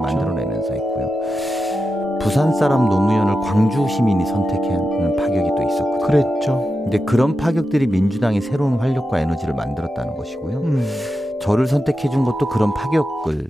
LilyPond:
\new Staff \with { instrumentName = "Vibraphone" } { \time 7/8 \key c \lydian \tempo 4 = 128 << { <cis'' e''>8 <b' dis''>8 <a' cis''>8 <dis'' fis''>8 <cis'' e''>4 <dis'' fis''>8 | <d'' g''>4. <f'' a''>8 <g'' b''>4 <f'' a''>8~ | <f'' a''>4 <e'' g''>4 <d'' f''>4 r8 | <b' d''>8 <d'' f''>8 g''16 <f'' a''>8. <d'' f''>8 <c'' e''>8 <b' d''>8 |
<a' c''>2 r4. | c''8 e''8 fis''16 g''8. e''4 d''8 | c''16 a'16 b'8 a'16 c''16 d''8 c''4. | e''16 fis''16 gis''16 b''16 bes''16 b''8. gis''4 fis''16 dis''16 | } \\ { e'16 a'16 e'16 a'16 e'16 a'16 e'16 a'16 e'16 a'16 e'16 a'16 e'16 a'16 | g16 a'16 f'16 d'16 a'16 d'16 f'16 d'16 f'16 d'16 a'16 f'16 a'16 d'16 | g16 bes'16 e'16 d'16 bes'16 d'16 e'16 d'16 e'16 d'16 bes'16 e'16 bes'16 d'16 | d'16 a'16 f'16 a'16 f'16 a'16 f'16 a'16 f'16 a'16 f'16 a'16 f'16 a'16 |
a16 g'16 d'16 g'16 d'16 g'16 d'16 g'16 d'16 g'16 d'16 g'16 d'16 g'16 | c'8 b'8 g'8 b'8 g'8 b'8 g'8 | c'8 a'8 g'8 a'8 g'8 a'8 g'8 | e'8 b'8 gis'8 b'8 gis'8 b'8 gis'8 | } >> }